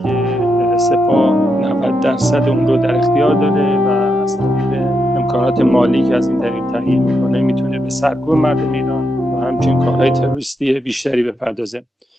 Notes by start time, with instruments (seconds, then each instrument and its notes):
0.04 grand piano A#1, french horn G4
0.39 french horn F4
1.10 grand piano G3 A#3 C#4, french horn D#4
1.47 french horn C#4
1.84 french horn C4
2.19 grand piano B1, french horn D4
2.55 french horn E4
2.91 french horn F4
3.26 grand piano F3 G3 D4, french horn G4
4.39 grand piano C2, french horn G4
4.77 french horn F4
5.57 grand piano G3 A#3 C4, french horn E4
6.41 french horn C4
6.85 grand piano C2 F3 G3 C4, french horn G3
8.31 grand piano C2 E3 G3 C4, french horn G4
9.18 french horn F4
9.58 grand piano F1 F2
9.99 grand piano F4 G#4 C5